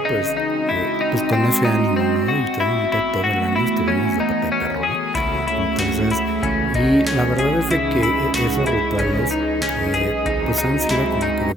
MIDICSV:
0, 0, Header, 1, 6, 480
1, 0, Start_track
1, 0, Key_signature, 4, "minor"
1, 0, Tempo, 638298
1, 35, Time_signature, 4, 2, 24, 8
1, 8668, End_track
2, 0, Start_track
2, 0, Title_t, "Clean electric guitar"
2, 0, Program_c, 0, 27
2, 39, Note_on_c, 0, 63, 79
2, 267, Note_off_c, 0, 63, 0
2, 276, Note_on_c, 0, 63, 70
2, 516, Note_off_c, 0, 63, 0
2, 517, Note_on_c, 0, 64, 66
2, 756, Note_off_c, 0, 64, 0
2, 757, Note_on_c, 0, 63, 69
2, 994, Note_off_c, 0, 63, 0
2, 997, Note_on_c, 0, 60, 75
2, 1235, Note_off_c, 0, 60, 0
2, 1238, Note_on_c, 0, 63, 70
2, 1474, Note_off_c, 0, 63, 0
2, 1477, Note_on_c, 0, 60, 71
2, 1716, Note_off_c, 0, 60, 0
2, 1717, Note_on_c, 0, 66, 62
2, 1954, Note_off_c, 0, 66, 0
2, 1957, Note_on_c, 0, 64, 82
2, 2188, Note_off_c, 0, 64, 0
2, 2197, Note_on_c, 0, 64, 67
2, 2431, Note_off_c, 0, 64, 0
2, 2434, Note_on_c, 0, 66, 69
2, 2671, Note_off_c, 0, 66, 0
2, 2674, Note_on_c, 0, 64, 64
2, 2914, Note_off_c, 0, 64, 0
2, 2915, Note_on_c, 0, 61, 73
2, 3155, Note_off_c, 0, 61, 0
2, 3158, Note_on_c, 0, 63, 66
2, 3394, Note_off_c, 0, 63, 0
2, 3397, Note_on_c, 0, 61, 71
2, 3634, Note_on_c, 0, 68, 66
2, 3636, Note_off_c, 0, 61, 0
2, 3871, Note_off_c, 0, 68, 0
2, 3874, Note_on_c, 0, 64, 76
2, 4107, Note_off_c, 0, 64, 0
2, 4116, Note_on_c, 0, 64, 70
2, 4354, Note_off_c, 0, 64, 0
2, 4357, Note_on_c, 0, 66, 67
2, 4595, Note_off_c, 0, 66, 0
2, 4598, Note_on_c, 0, 64, 67
2, 4834, Note_on_c, 0, 61, 67
2, 4836, Note_off_c, 0, 64, 0
2, 5074, Note_off_c, 0, 61, 0
2, 5078, Note_on_c, 0, 63, 69
2, 5314, Note_off_c, 0, 63, 0
2, 5317, Note_on_c, 0, 61, 73
2, 5556, Note_off_c, 0, 61, 0
2, 5557, Note_on_c, 0, 68, 65
2, 5796, Note_off_c, 0, 68, 0
2, 5799, Note_on_c, 0, 64, 79
2, 6028, Note_off_c, 0, 64, 0
2, 6037, Note_on_c, 0, 64, 69
2, 6276, Note_off_c, 0, 64, 0
2, 6281, Note_on_c, 0, 66, 68
2, 6514, Note_off_c, 0, 66, 0
2, 6517, Note_on_c, 0, 64, 66
2, 6756, Note_off_c, 0, 64, 0
2, 6762, Note_on_c, 0, 61, 71
2, 6998, Note_off_c, 0, 61, 0
2, 7001, Note_on_c, 0, 63, 66
2, 7234, Note_off_c, 0, 63, 0
2, 7237, Note_on_c, 0, 61, 77
2, 7475, Note_on_c, 0, 68, 68
2, 7476, Note_off_c, 0, 61, 0
2, 7715, Note_off_c, 0, 68, 0
2, 7716, Note_on_c, 0, 63, 80
2, 7947, Note_off_c, 0, 63, 0
2, 7956, Note_on_c, 0, 63, 75
2, 8196, Note_off_c, 0, 63, 0
2, 8202, Note_on_c, 0, 64, 66
2, 8438, Note_off_c, 0, 64, 0
2, 8439, Note_on_c, 0, 63, 68
2, 8668, Note_off_c, 0, 63, 0
2, 8668, End_track
3, 0, Start_track
3, 0, Title_t, "Ambient pad"
3, 0, Program_c, 1, 92
3, 39, Note_on_c, 1, 60, 75
3, 41, Note_on_c, 1, 56, 72
3, 41, Note_on_c, 1, 66, 85
3, 42, Note_on_c, 1, 75, 68
3, 1938, Note_off_c, 1, 60, 0
3, 1939, Note_off_c, 1, 56, 0
3, 1939, Note_off_c, 1, 75, 0
3, 1954, Note_on_c, 1, 57, 71
3, 1955, Note_on_c, 1, 59, 72
3, 1956, Note_on_c, 1, 52, 72
3, 3848, Note_off_c, 1, 66, 0
3, 3855, Note_off_c, 1, 57, 0
3, 3856, Note_off_c, 1, 59, 0
3, 3872, Note_on_c, 1, 57, 85
3, 3872, Note_on_c, 1, 68, 72
3, 3874, Note_on_c, 1, 61, 74
3, 5775, Note_off_c, 1, 57, 0
3, 5799, Note_on_c, 1, 75, 73
3, 7684, Note_off_c, 1, 68, 0
3, 7685, Note_off_c, 1, 52, 0
3, 7685, Note_off_c, 1, 61, 0
3, 7714, Note_on_c, 1, 66, 93
3, 7715, Note_on_c, 1, 56, 74
3, 7717, Note_on_c, 1, 60, 70
3, 8668, Note_off_c, 1, 56, 0
3, 8668, Note_off_c, 1, 60, 0
3, 8668, Note_off_c, 1, 66, 0
3, 8668, Note_off_c, 1, 75, 0
3, 8668, End_track
4, 0, Start_track
4, 0, Title_t, "Clean electric guitar"
4, 0, Program_c, 2, 27
4, 3867, Note_on_c, 2, 49, 79
4, 3874, Note_on_c, 2, 52, 75
4, 3881, Note_on_c, 2, 57, 80
4, 3887, Note_on_c, 2, 61, 82
4, 3893, Note_on_c, 2, 66, 78
4, 4094, Note_off_c, 2, 66, 0
4, 4103, Note_on_c, 2, 66, 50
4, 4111, Note_off_c, 2, 49, 0
4, 4115, Note_off_c, 2, 52, 0
4, 4115, Note_off_c, 2, 61, 0
4, 4118, Note_off_c, 2, 57, 0
4, 4124, Note_on_c, 2, 61, 49
4, 4142, Note_on_c, 2, 57, 40
4, 4346, Note_on_c, 2, 52, 55
4, 4349, Note_off_c, 2, 66, 0
4, 4352, Note_off_c, 2, 57, 0
4, 4360, Note_off_c, 2, 61, 0
4, 4361, Note_on_c, 2, 57, 60
4, 4374, Note_on_c, 2, 61, 64
4, 4384, Note_on_c, 2, 66, 63
4, 4573, Note_off_c, 2, 66, 0
4, 4582, Note_on_c, 2, 66, 50
4, 4591, Note_off_c, 2, 52, 0
4, 4595, Note_off_c, 2, 61, 0
4, 4598, Note_off_c, 2, 57, 0
4, 4604, Note_on_c, 2, 61, 44
4, 4622, Note_on_c, 2, 57, 43
4, 4825, Note_on_c, 2, 49, 80
4, 4828, Note_off_c, 2, 66, 0
4, 4829, Note_off_c, 2, 57, 0
4, 4832, Note_on_c, 2, 52, 77
4, 4838, Note_off_c, 2, 61, 0
4, 4838, Note_on_c, 2, 57, 76
4, 4847, Note_on_c, 2, 61, 76
4, 4853, Note_on_c, 2, 66, 77
4, 5058, Note_off_c, 2, 66, 0
4, 5067, Note_on_c, 2, 66, 57
4, 5070, Note_off_c, 2, 49, 0
4, 5074, Note_off_c, 2, 52, 0
4, 5077, Note_off_c, 2, 57, 0
4, 5081, Note_off_c, 2, 61, 0
4, 5089, Note_on_c, 2, 61, 48
4, 5104, Note_on_c, 2, 57, 39
4, 5302, Note_on_c, 2, 52, 57
4, 5308, Note_off_c, 2, 57, 0
4, 5311, Note_off_c, 2, 66, 0
4, 5317, Note_on_c, 2, 57, 59
4, 5322, Note_off_c, 2, 61, 0
4, 5330, Note_on_c, 2, 61, 58
4, 5343, Note_on_c, 2, 66, 61
4, 5533, Note_off_c, 2, 66, 0
4, 5542, Note_on_c, 2, 66, 48
4, 5549, Note_off_c, 2, 52, 0
4, 5556, Note_off_c, 2, 57, 0
4, 5556, Note_off_c, 2, 61, 0
4, 5565, Note_on_c, 2, 61, 53
4, 5583, Note_on_c, 2, 57, 40
4, 5782, Note_on_c, 2, 49, 76
4, 5789, Note_off_c, 2, 66, 0
4, 5796, Note_on_c, 2, 52, 77
4, 5800, Note_off_c, 2, 61, 0
4, 5801, Note_off_c, 2, 57, 0
4, 5804, Note_on_c, 2, 56, 71
4, 5813, Note_on_c, 2, 63, 83
4, 6015, Note_off_c, 2, 63, 0
4, 6024, Note_on_c, 2, 63, 57
4, 6029, Note_off_c, 2, 49, 0
4, 6036, Note_off_c, 2, 52, 0
4, 6040, Note_off_c, 2, 56, 0
4, 6047, Note_on_c, 2, 56, 48
4, 6064, Note_on_c, 2, 52, 44
4, 6263, Note_on_c, 2, 49, 62
4, 6268, Note_off_c, 2, 52, 0
4, 6270, Note_off_c, 2, 63, 0
4, 6277, Note_on_c, 2, 52, 57
4, 6281, Note_off_c, 2, 56, 0
4, 6290, Note_on_c, 2, 56, 62
4, 6303, Note_on_c, 2, 63, 58
4, 6494, Note_off_c, 2, 63, 0
4, 6503, Note_on_c, 2, 63, 55
4, 6509, Note_off_c, 2, 49, 0
4, 6516, Note_off_c, 2, 52, 0
4, 6517, Note_off_c, 2, 56, 0
4, 6526, Note_on_c, 2, 56, 43
4, 6544, Note_on_c, 2, 52, 43
4, 6742, Note_on_c, 2, 49, 71
4, 6745, Note_off_c, 2, 52, 0
4, 6749, Note_off_c, 2, 63, 0
4, 6753, Note_off_c, 2, 56, 0
4, 6754, Note_on_c, 2, 52, 74
4, 6762, Note_on_c, 2, 56, 87
4, 6770, Note_on_c, 2, 63, 81
4, 6969, Note_off_c, 2, 63, 0
4, 6978, Note_on_c, 2, 63, 58
4, 6989, Note_off_c, 2, 49, 0
4, 6991, Note_off_c, 2, 56, 0
4, 6994, Note_off_c, 2, 52, 0
4, 7000, Note_on_c, 2, 56, 49
4, 7018, Note_on_c, 2, 52, 45
4, 7220, Note_on_c, 2, 49, 57
4, 7227, Note_off_c, 2, 63, 0
4, 7228, Note_off_c, 2, 52, 0
4, 7237, Note_off_c, 2, 56, 0
4, 7237, Note_on_c, 2, 52, 64
4, 7249, Note_on_c, 2, 56, 61
4, 7262, Note_on_c, 2, 63, 70
4, 7456, Note_off_c, 2, 63, 0
4, 7465, Note_on_c, 2, 63, 54
4, 7468, Note_off_c, 2, 49, 0
4, 7476, Note_off_c, 2, 52, 0
4, 7477, Note_off_c, 2, 56, 0
4, 7486, Note_on_c, 2, 56, 43
4, 7508, Note_on_c, 2, 52, 43
4, 7708, Note_on_c, 2, 49, 68
4, 7710, Note_off_c, 2, 63, 0
4, 7713, Note_off_c, 2, 52, 0
4, 7716, Note_on_c, 2, 54, 81
4, 7721, Note_off_c, 2, 56, 0
4, 7724, Note_on_c, 2, 60, 89
4, 7729, Note_on_c, 2, 63, 83
4, 7735, Note_on_c, 2, 68, 85
4, 7936, Note_off_c, 2, 68, 0
4, 7945, Note_on_c, 2, 68, 49
4, 7951, Note_off_c, 2, 49, 0
4, 7956, Note_off_c, 2, 54, 0
4, 7958, Note_off_c, 2, 63, 0
4, 7959, Note_off_c, 2, 60, 0
4, 7967, Note_on_c, 2, 63, 54
4, 7984, Note_on_c, 2, 60, 47
4, 8182, Note_on_c, 2, 54, 62
4, 8190, Note_off_c, 2, 60, 0
4, 8190, Note_off_c, 2, 68, 0
4, 8199, Note_on_c, 2, 60, 66
4, 8201, Note_off_c, 2, 63, 0
4, 8211, Note_on_c, 2, 63, 61
4, 8222, Note_on_c, 2, 68, 63
4, 8416, Note_off_c, 2, 68, 0
4, 8425, Note_on_c, 2, 68, 51
4, 8429, Note_off_c, 2, 54, 0
4, 8437, Note_off_c, 2, 60, 0
4, 8440, Note_off_c, 2, 63, 0
4, 8449, Note_on_c, 2, 63, 49
4, 8465, Note_on_c, 2, 60, 42
4, 8668, Note_off_c, 2, 60, 0
4, 8668, Note_off_c, 2, 63, 0
4, 8668, Note_off_c, 2, 68, 0
4, 8668, End_track
5, 0, Start_track
5, 0, Title_t, "Analog synth bass"
5, 0, Program_c, 3, 38
5, 3874, Note_on_c, 3, 37, 92
5, 4330, Note_off_c, 3, 37, 0
5, 4354, Note_on_c, 3, 37, 104
5, 4810, Note_off_c, 3, 37, 0
5, 4833, Note_on_c, 3, 37, 98
5, 5524, Note_off_c, 3, 37, 0
5, 5551, Note_on_c, 3, 35, 92
5, 5781, Note_off_c, 3, 35, 0
5, 5792, Note_on_c, 3, 37, 90
5, 6249, Note_off_c, 3, 37, 0
5, 6273, Note_on_c, 3, 37, 99
5, 6730, Note_off_c, 3, 37, 0
5, 6755, Note_on_c, 3, 37, 97
5, 7445, Note_off_c, 3, 37, 0
5, 7473, Note_on_c, 3, 35, 84
5, 7702, Note_off_c, 3, 35, 0
5, 7713, Note_on_c, 3, 37, 95
5, 8170, Note_off_c, 3, 37, 0
5, 8193, Note_on_c, 3, 37, 102
5, 8650, Note_off_c, 3, 37, 0
5, 8668, End_track
6, 0, Start_track
6, 0, Title_t, "Drums"
6, 3873, Note_on_c, 9, 42, 64
6, 3874, Note_on_c, 9, 36, 107
6, 3948, Note_off_c, 9, 42, 0
6, 3949, Note_off_c, 9, 36, 0
6, 4118, Note_on_c, 9, 42, 36
6, 4194, Note_off_c, 9, 42, 0
6, 4351, Note_on_c, 9, 38, 96
6, 4351, Note_on_c, 9, 42, 57
6, 4426, Note_off_c, 9, 42, 0
6, 4427, Note_off_c, 9, 38, 0
6, 4590, Note_on_c, 9, 42, 44
6, 4666, Note_off_c, 9, 42, 0
6, 4834, Note_on_c, 9, 36, 78
6, 4838, Note_on_c, 9, 42, 70
6, 4910, Note_off_c, 9, 36, 0
6, 4913, Note_off_c, 9, 42, 0
6, 5070, Note_on_c, 9, 42, 46
6, 5074, Note_on_c, 9, 36, 85
6, 5145, Note_off_c, 9, 42, 0
6, 5149, Note_off_c, 9, 36, 0
6, 5313, Note_on_c, 9, 38, 95
6, 5315, Note_on_c, 9, 42, 68
6, 5389, Note_off_c, 9, 38, 0
6, 5390, Note_off_c, 9, 42, 0
6, 5553, Note_on_c, 9, 42, 49
6, 5628, Note_off_c, 9, 42, 0
6, 5794, Note_on_c, 9, 42, 67
6, 5870, Note_off_c, 9, 42, 0
6, 6040, Note_on_c, 9, 42, 36
6, 6115, Note_off_c, 9, 42, 0
6, 6271, Note_on_c, 9, 42, 58
6, 6272, Note_on_c, 9, 38, 99
6, 6346, Note_off_c, 9, 42, 0
6, 6347, Note_off_c, 9, 38, 0
6, 6512, Note_on_c, 9, 42, 45
6, 6588, Note_off_c, 9, 42, 0
6, 6755, Note_on_c, 9, 36, 80
6, 6759, Note_on_c, 9, 42, 68
6, 6830, Note_off_c, 9, 36, 0
6, 6834, Note_off_c, 9, 42, 0
6, 6991, Note_on_c, 9, 42, 46
6, 7067, Note_off_c, 9, 42, 0
6, 7233, Note_on_c, 9, 38, 102
6, 7235, Note_on_c, 9, 42, 72
6, 7308, Note_off_c, 9, 38, 0
6, 7310, Note_off_c, 9, 42, 0
6, 7473, Note_on_c, 9, 42, 49
6, 7548, Note_off_c, 9, 42, 0
6, 7714, Note_on_c, 9, 36, 108
6, 7715, Note_on_c, 9, 42, 66
6, 7789, Note_off_c, 9, 36, 0
6, 7790, Note_off_c, 9, 42, 0
6, 7958, Note_on_c, 9, 42, 36
6, 8033, Note_off_c, 9, 42, 0
6, 8190, Note_on_c, 9, 42, 64
6, 8191, Note_on_c, 9, 38, 94
6, 8266, Note_off_c, 9, 38, 0
6, 8266, Note_off_c, 9, 42, 0
6, 8429, Note_on_c, 9, 42, 45
6, 8505, Note_off_c, 9, 42, 0
6, 8668, End_track
0, 0, End_of_file